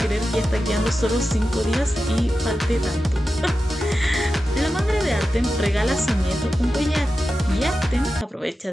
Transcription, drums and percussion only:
0.01 kick, clap, closed hi-hat, ride
0.11 closed hi-hat
0.22 open hi-hat
0.33 cross-stick, closed hi-hat
0.44 kick, closed hi-hat, ride
0.55 clap, closed hi-hat
0.66 open hi-hat
0.77 closed hi-hat
0.87 kick, clap, closed hi-hat, ride
0.98 closed hi-hat
1.09 open hi-hat
1.20 open hi-hat
1.31 kick, closed hi-hat, ride
1.42 cross-stick, closed hi-hat
1.53 cross-stick, open hi-hat
1.64 closed hi-hat
1.74 kick, clap, closed hi-hat, ride
1.85 closed hi-hat
1.96 open hi-hat
2.07 closed hi-hat
2.18 kick, closed hi-hat, ride
2.29 closed hi-hat
2.40 open hi-hat
2.51 cross-stick, closed hi-hat
2.61 kick, clap, closed hi-hat, ride
2.72 closed hi-hat
2.83 open hi-hat
2.94 closed hi-hat
3.05 kick, closed hi-hat, ride
3.16 cross-stick, closed hi-hat
3.27 cross-stick, open hi-hat
3.38 closed hi-hat
3.48 kick, clap, closed hi-hat, ride
3.59 closed hi-hat
3.70 open hi-hat
3.81 cross-stick, closed hi-hat
3.92 kick, closed hi-hat, ride
4.03 clap, closed hi-hat
4.14 open hi-hat
4.25 closed hi-hat
4.35 kick, clap, closed hi-hat, ride
4.46 closed hi-hat
4.57 open hi-hat
4.68 open hi-hat
4.79 kick, closed hi-hat, ride
4.90 cross-stick, closed hi-hat
5.01 cross-stick, open hi-hat
5.11 closed hi-hat
5.22 kick, clap, closed hi-hat, ride
5.33 closed hi-hat
5.44 open hi-hat
5.55 closed hi-hat
5.66 kick, closed hi-hat, ride
5.77 closed hi-hat
5.88 open hi-hat
5.98 cross-stick, closed hi-hat
6.09 kick, clap, closed hi-hat, ride
6.20 closed hi-hat
6.31 open hi-hat
6.42 closed hi-hat
6.53 kick, closed hi-hat, ride
6.64 cross-stick, closed hi-hat
6.74 cross-stick, open hi-hat
6.85 closed hi-hat
6.96 kick, clap, closed hi-hat, ride
7.07 closed hi-hat
7.18 open hi-hat
7.29 cross-stick, closed hi-hat
7.40 kick, closed hi-hat, ride
7.51 clap, closed hi-hat
7.61 open hi-hat
7.72 closed hi-hat
7.83 kick, clap, closed hi-hat, ride
7.94 closed hi-hat
8.05 open hi-hat
8.16 open hi-hat

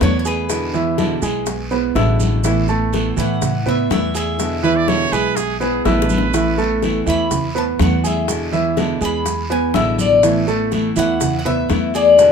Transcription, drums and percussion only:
0.01 high bongo, low bongo, high conga, short guiro, maracas
0.25 high bongo, short guiro, maracas
0.49 high bongo, high conga, long guiro, maracas
0.74 high conga, maracas
0.98 high bongo, high conga, short guiro, maracas
1.22 high bongo, high conga, short guiro, maracas
1.46 high bongo, high conga, long guiro, maracas
1.71 high bongo, high conga, maracas
1.95 high bongo, low bongo, high conga, short guiro, maracas
2.19 high bongo, high conga, short guiro, maracas
2.44 high bongo, high conga, long guiro, maracas
2.68 high bongo, high conga, maracas
2.93 high bongo, high conga, short guiro, maracas
3.17 high bongo, high conga, short guiro, maracas
3.42 high bongo, high conga, low conga, long guiro, maracas
3.66 high conga, low conga, maracas
3.90 high bongo, low bongo, high conga, short guiro, maracas
4.14 high bongo, short guiro, maracas
4.39 high bongo, high conga, long guiro, maracas
4.64 high conga, maracas
4.88 high bongo, high conga, short guiro, maracas
5.12 high bongo, high conga, short guiro, maracas
5.37 high bongo, high conga, long guiro, maracas
5.61 high bongo, high conga, maracas
5.85 high bongo, high conga, short guiro, maracas
6.02 high bongo
6.09 high conga, short guiro, maracas
6.18 low bongo
6.34 high bongo, long guiro, maracas
6.58 high bongo, high conga, maracas
6.83 high bongo, high conga, short guiro, maracas
7.07 high bongo, short guiro, maracas
7.31 high bongo, high conga, low conga, long guiro, maracas
7.56 high conga, maracas
7.79 high bongo, low bongo, high conga, short guiro, maracas
8.04 high bongo, high conga, short guiro, maracas
8.28 high bongo, high conga, long guiro, maracas
8.53 high conga, maracas
8.77 high bongo, high conga, short guiro, maracas
9.01 high bongo, high conga, short guiro, maracas
9.25 high bongo, high conga, long guiro, maracas
9.50 high bongo, high conga, maracas
9.74 high bongo, low bongo, high conga, short guiro, maracas
9.98 high bongo, high conga, short guiro, maracas
10.23 high bongo, long guiro, maracas
10.48 high bongo, high conga, maracas
10.72 high bongo, high conga, short guiro, maracas
10.96 high bongo, high conga, short guiro, maracas
11.20 high bongo, high conga, low conga, long guiro, maracas
11.45 high conga, low conga, maracas
11.69 high bongo, low bongo, high conga, short guiro, maracas
11.94 high bongo, short guiro, maracas
12.19 high bongo, high conga, long guiro, maracas

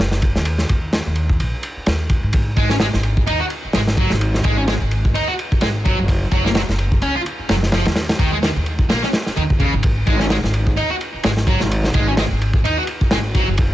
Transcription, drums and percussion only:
0.11 snare
0.22 kick, ride
0.35 snare
0.45 ride
0.58 snare
0.69 kick, ride
0.93 snare, ride
1.16 ride
1.29 kick
1.40 ride
1.63 ride
1.86 snare, ride
2.09 kick, ride
2.33 kick, ride
2.56 kick, ride
2.70 snare
2.80 snare, ride
2.94 snare
3.03 ride
3.17 kick
3.27 ride
3.50 ride
3.73 snare, ride
3.87 snare
3.97 kick, ride
4.10 snare
4.21 ride
4.34 snare
4.44 kick, ride
4.68 snare, ride
4.91 ride
5.05 kick
5.15 ride
5.39 ride
5.52 kick
5.61 snare, ride
5.85 kick, ride
6.08 kick, ride
6.31 kick, ride
6.46 snare
6.55 snare, ride
6.70 snare
6.79 ride
6.92 kick
7.02 ride
7.26 ride
7.49 snare, ride
7.63 snare
7.72 snare, ride
7.85 snare, ride
7.96 snare, ride
8.09 snare, ride
8.19 kick, ride
8.43 snare, ride
8.66 ride
8.79 kick
8.90 snare, ride
9.03 snare
9.13 snare, ride
9.26 snare
9.37 ride
9.50 kick
9.60 kick, ride
9.83 kick, ride
10.07 kick, ride
10.20 snare
10.30 snare, ride
10.44 snare
10.54 ride
10.67 kick
10.77 ride
11.01 ride
11.23 snare, ride
11.37 snare
11.47 kick, ride
11.60 snare
11.71 ride
11.84 snare
11.94 kick, ride
12.17 snare, ride
12.41 ride
12.53 kick
12.65 ride
12.87 ride
13.01 kick
13.11 snare, ride
13.35 kick, ride
13.58 kick, ride

